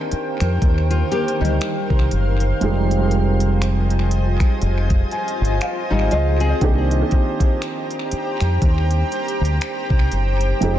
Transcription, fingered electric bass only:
0, 0, Header, 1, 3, 480
1, 0, Start_track
1, 0, Tempo, 1000000
1, 1255, Time_signature, 4, 2, 24, 8
1, 5178, End_track
2, 0, Start_track
2, 0, Title_t, "Fingered electric bass"
2, 0, Program_c, 0, 33
2, 197, Note_on_c, 0, 41, 81
2, 277, Note_off_c, 0, 41, 0
2, 298, Note_on_c, 0, 39, 99
2, 488, Note_off_c, 0, 39, 0
2, 677, Note_on_c, 0, 38, 93
2, 756, Note_off_c, 0, 38, 0
2, 915, Note_on_c, 0, 36, 80
2, 995, Note_off_c, 0, 36, 0
2, 1018, Note_on_c, 0, 30, 83
2, 1208, Note_off_c, 0, 30, 0
2, 1258, Note_on_c, 0, 29, 99
2, 2097, Note_off_c, 0, 29, 0
2, 2218, Note_on_c, 0, 29, 100
2, 2408, Note_off_c, 0, 29, 0
2, 2598, Note_on_c, 0, 31, 90
2, 2677, Note_off_c, 0, 31, 0
2, 2837, Note_on_c, 0, 32, 78
2, 2916, Note_off_c, 0, 32, 0
2, 2938, Note_on_c, 0, 37, 78
2, 3129, Note_off_c, 0, 37, 0
2, 3177, Note_on_c, 0, 36, 111
2, 3368, Note_off_c, 0, 36, 0
2, 4037, Note_on_c, 0, 41, 80
2, 4116, Note_off_c, 0, 41, 0
2, 4138, Note_on_c, 0, 39, 101
2, 4329, Note_off_c, 0, 39, 0
2, 4517, Note_on_c, 0, 38, 92
2, 4597, Note_off_c, 0, 38, 0
2, 4755, Note_on_c, 0, 36, 87
2, 4835, Note_off_c, 0, 36, 0
2, 4858, Note_on_c, 0, 30, 88
2, 5048, Note_off_c, 0, 30, 0
2, 5098, Note_on_c, 0, 29, 103
2, 5178, Note_off_c, 0, 29, 0
2, 5178, End_track
3, 0, Start_track
3, 0, Title_t, "Muted fingered electric bass strokes"
3, 58, Note_on_c, 9, 29, 44
3, 106, Note_off_c, 9, 29, 0
3, 3898, Note_on_c, 9, 29, 46
3, 3946, Note_off_c, 9, 29, 0
3, 5178, End_track
0, 0, End_of_file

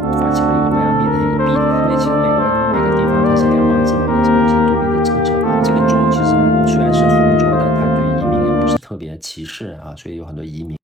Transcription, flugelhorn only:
0, 0, Header, 1, 2, 480
1, 0, Start_track
1, 0, Tempo, 677966
1, 15, Time_signature, 4, 2, 24, 8
1, 3855, Tempo, 692042
1, 6159, End_track
2, 0, Start_track
2, 0, Title_t, "Flugelhorn"
2, 0, Program_c, 0, 56
2, 14, Note_on_c, 0, 69, 47
2, 489, Note_off_c, 0, 69, 0
2, 501, Note_on_c, 0, 69, 46
2, 808, Note_off_c, 0, 69, 0
2, 979, Note_on_c, 0, 69, 53
2, 1428, Note_off_c, 0, 69, 0
2, 1458, Note_on_c, 0, 69, 51
2, 1935, Note_on_c, 0, 67, 51
2, 1946, Note_off_c, 0, 69, 0
2, 2891, Note_off_c, 0, 67, 0
2, 2895, Note_on_c, 0, 67, 52
2, 3362, Note_off_c, 0, 67, 0
2, 3374, Note_on_c, 0, 67, 48
2, 3852, Note_on_c, 0, 65, 50
2, 3862, Note_off_c, 0, 67, 0
2, 4344, Note_off_c, 0, 65, 0
2, 4348, Note_on_c, 0, 65, 52
2, 4816, Note_off_c, 0, 65, 0
2, 4828, Note_on_c, 0, 65, 49
2, 5291, Note_off_c, 0, 65, 0
2, 5304, Note_on_c, 0, 65, 46
2, 5606, Note_off_c, 0, 65, 0
2, 5778, Note_on_c, 0, 65, 50
2, 6159, Note_off_c, 0, 65, 0
2, 6159, End_track
0, 0, End_of_file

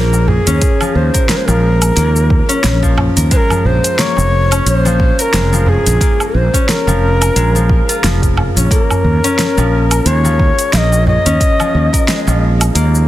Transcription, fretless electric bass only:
0, 0, Header, 1, 2, 480
1, 0, Start_track
1, 0, Tempo, 674157
1, 439, Time_signature, 4, 2, 24, 8
1, 9309, End_track
2, 0, Start_track
2, 0, Title_t, "Fretless electric bass"
2, 0, Program_c, 0, 35
2, 0, Note_on_c, 0, 34, 89
2, 272, Note_off_c, 0, 34, 0
2, 335, Note_on_c, 0, 39, 95
2, 409, Note_off_c, 0, 39, 0
2, 678, Note_on_c, 0, 39, 99
2, 775, Note_off_c, 0, 39, 0
2, 1055, Note_on_c, 0, 34, 97
2, 1351, Note_off_c, 0, 34, 0
2, 1401, Note_on_c, 0, 39, 100
2, 1712, Note_off_c, 0, 39, 0
2, 1881, Note_on_c, 0, 34, 89
2, 2192, Note_off_c, 0, 34, 0
2, 2256, Note_on_c, 0, 39, 98
2, 2329, Note_off_c, 0, 39, 0
2, 2599, Note_on_c, 0, 34, 93
2, 2695, Note_off_c, 0, 34, 0
2, 2976, Note_on_c, 0, 29, 100
2, 3271, Note_off_c, 0, 29, 0
2, 3318, Note_on_c, 0, 34, 99
2, 3631, Note_off_c, 0, 34, 0
2, 3800, Note_on_c, 0, 29, 91
2, 4112, Note_off_c, 0, 29, 0
2, 4176, Note_on_c, 0, 34, 103
2, 4249, Note_off_c, 0, 34, 0
2, 4517, Note_on_c, 0, 34, 96
2, 4615, Note_off_c, 0, 34, 0
2, 4893, Note_on_c, 0, 29, 98
2, 5189, Note_off_c, 0, 29, 0
2, 5240, Note_on_c, 0, 34, 94
2, 5552, Note_off_c, 0, 34, 0
2, 5722, Note_on_c, 0, 29, 84
2, 6033, Note_off_c, 0, 29, 0
2, 6097, Note_on_c, 0, 34, 96
2, 6169, Note_off_c, 0, 34, 0
2, 6438, Note_on_c, 0, 39, 89
2, 6535, Note_off_c, 0, 39, 0
2, 6818, Note_on_c, 0, 34, 99
2, 7112, Note_off_c, 0, 34, 0
2, 7160, Note_on_c, 0, 39, 98
2, 7472, Note_off_c, 0, 39, 0
2, 7642, Note_on_c, 0, 34, 91
2, 7953, Note_off_c, 0, 34, 0
2, 8018, Note_on_c, 0, 39, 93
2, 8090, Note_off_c, 0, 39, 0
2, 8363, Note_on_c, 0, 39, 100
2, 8458, Note_off_c, 0, 39, 0
2, 8740, Note_on_c, 0, 34, 99
2, 9033, Note_off_c, 0, 34, 0
2, 9079, Note_on_c, 0, 39, 97
2, 9309, Note_off_c, 0, 39, 0
2, 9309, End_track
0, 0, End_of_file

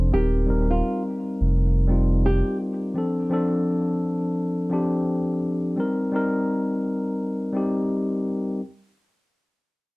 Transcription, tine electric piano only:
0, 0, Header, 1, 2, 480
1, 0, Start_track
1, 0, Tempo, 705882
1, 86, Time_signature, 4, 2, 24, 8
1, 6776, End_track
2, 0, Start_track
2, 0, Title_t, "Tine electric piano"
2, 0, Program_c, 0, 4
2, 0, Control_c, 0, 64, 127
2, 0, Note_on_c, 0, 53, 79
2, 0, Note_on_c, 0, 60, 80
2, 0, Note_on_c, 0, 62, 79
2, 0, Note_on_c, 0, 72, 95
2, 78, Note_on_c, 0, 55, 66
2, 86, Note_off_c, 0, 60, 0
2, 86, Note_on_c, 0, 60, 69
2, 94, Note_on_c, 0, 63, 63
2, 96, Control_c, 0, 64, 0
2, 99, Note_off_c, 0, 72, 0
2, 100, Note_off_c, 0, 53, 0
2, 102, Note_off_c, 0, 62, 0
2, 103, Note_on_c, 0, 70, 82
2, 222, Control_c, 0, 64, 127
2, 248, Note_off_c, 0, 55, 0
2, 252, Note_off_c, 0, 60, 0
2, 256, Note_off_c, 0, 63, 0
2, 261, Note_off_c, 0, 70, 0
2, 313, Note_on_c, 0, 55, 81
2, 321, Note_on_c, 0, 60, 65
2, 330, Note_on_c, 0, 63, 63
2, 340, Note_on_c, 0, 70, 81
2, 921, Note_off_c, 0, 55, 0
2, 925, Note_off_c, 0, 60, 0
2, 930, Note_off_c, 0, 63, 0
2, 935, Note_off_c, 0, 70, 0
2, 1273, Note_on_c, 0, 55, 96
2, 1282, Note_on_c, 0, 60, 79
2, 1291, Note_on_c, 0, 63, 72
2, 1300, Note_on_c, 0, 65, 83
2, 1724, Note_off_c, 0, 55, 0
2, 1729, Note_off_c, 0, 60, 0
2, 1733, Note_off_c, 0, 63, 0
2, 1738, Note_off_c, 0, 65, 0
2, 2000, Note_on_c, 0, 53, 81
2, 2008, Note_on_c, 0, 60, 74
2, 2015, Control_c, 0, 64, 0
2, 2017, Note_on_c, 0, 62, 75
2, 2025, Note_on_c, 0, 69, 94
2, 2119, Control_c, 0, 64, 127
2, 2169, Note_off_c, 0, 53, 0
2, 2174, Note_off_c, 0, 60, 0
2, 2178, Note_off_c, 0, 62, 0
2, 2182, Note_off_c, 0, 69, 0
2, 2240, Note_on_c, 0, 53, 103
2, 2249, Note_on_c, 0, 60, 82
2, 2257, Note_on_c, 0, 62, 86
2, 2266, Note_on_c, 0, 69, 105
2, 2845, Note_off_c, 0, 53, 0
2, 2849, Note_off_c, 0, 60, 0
2, 2853, Note_off_c, 0, 62, 0
2, 2858, Note_off_c, 0, 69, 0
2, 3196, Note_on_c, 0, 53, 90
2, 3205, Note_on_c, 0, 60, 77
2, 3213, Note_on_c, 0, 62, 90
2, 3221, Note_on_c, 0, 67, 96
2, 3646, Note_off_c, 0, 53, 0
2, 3650, Note_off_c, 0, 60, 0
2, 3654, Note_off_c, 0, 62, 0
2, 3658, Note_off_c, 0, 67, 0
2, 3918, Note_on_c, 0, 55, 87
2, 3926, Note_on_c, 0, 60, 76
2, 3935, Control_c, 0, 64, 0
2, 3936, Note_on_c, 0, 63, 72
2, 3944, Note_on_c, 0, 70, 96
2, 4040, Control_c, 0, 64, 127
2, 4088, Note_off_c, 0, 55, 0
2, 4093, Note_off_c, 0, 60, 0
2, 4097, Note_off_c, 0, 63, 0
2, 4101, Note_off_c, 0, 70, 0
2, 4161, Note_on_c, 0, 55, 91
2, 4170, Note_on_c, 0, 60, 79
2, 4180, Note_on_c, 0, 63, 82
2, 4188, Note_on_c, 0, 70, 102
2, 4765, Note_off_c, 0, 55, 0
2, 4770, Note_off_c, 0, 60, 0
2, 4775, Note_off_c, 0, 63, 0
2, 4779, Note_off_c, 0, 70, 0
2, 5119, Note_on_c, 0, 55, 90
2, 5127, Note_on_c, 0, 60, 75
2, 5137, Note_on_c, 0, 63, 73
2, 5145, Note_on_c, 0, 67, 94
2, 5567, Note_off_c, 0, 55, 0
2, 5571, Note_off_c, 0, 60, 0
2, 5576, Note_off_c, 0, 63, 0
2, 5580, Note_off_c, 0, 67, 0
2, 5855, Control_c, 0, 64, 0
2, 6776, End_track
0, 0, End_of_file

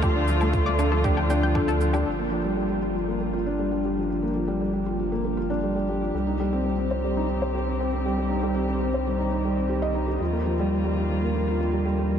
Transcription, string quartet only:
0, 0, Header, 1, 2, 480
1, 0, Start_track
1, 0, Key_signature, -2, "minor"
1, 0, Tempo, 508475
1, 31, Time_signature, 4, 2, 24, 8
1, 11505, End_track
2, 0, Start_track
2, 0, Title_t, "String quartet"
2, 0, Program_c, 0, 48
2, 0, Note_on_c, 0, 50, 77
2, 0, Note_on_c, 0, 53, 71
2, 0, Note_on_c, 0, 57, 68
2, 0, Note_on_c, 0, 65, 86
2, 1916, Note_off_c, 0, 53, 0
2, 1917, Note_off_c, 0, 50, 0
2, 1917, Note_off_c, 0, 57, 0
2, 1917, Note_off_c, 0, 65, 0
2, 1942, Note_on_c, 0, 50, 61
2, 1943, Note_on_c, 0, 58, 51
2, 1945, Note_on_c, 0, 55, 56
2, 1945, Note_on_c, 0, 65, 65
2, 3849, Note_off_c, 0, 65, 0
2, 3868, Note_on_c, 0, 67, 64
2, 5749, Note_off_c, 0, 50, 0
2, 5749, Note_off_c, 0, 58, 0
2, 5750, Note_off_c, 0, 55, 0
2, 5786, Note_on_c, 0, 51, 62
2, 5788, Note_on_c, 0, 55, 55
2, 5790, Note_on_c, 0, 60, 60
2, 9592, Note_off_c, 0, 67, 0
2, 9593, Note_off_c, 0, 60, 0
2, 9630, Note_on_c, 0, 58, 57
2, 9636, Note_on_c, 0, 65, 68
2, 11505, Note_off_c, 0, 51, 0
2, 11505, Note_off_c, 0, 55, 0
2, 11505, Note_off_c, 0, 58, 0
2, 11505, Note_off_c, 0, 65, 0
2, 11505, End_track
0, 0, End_of_file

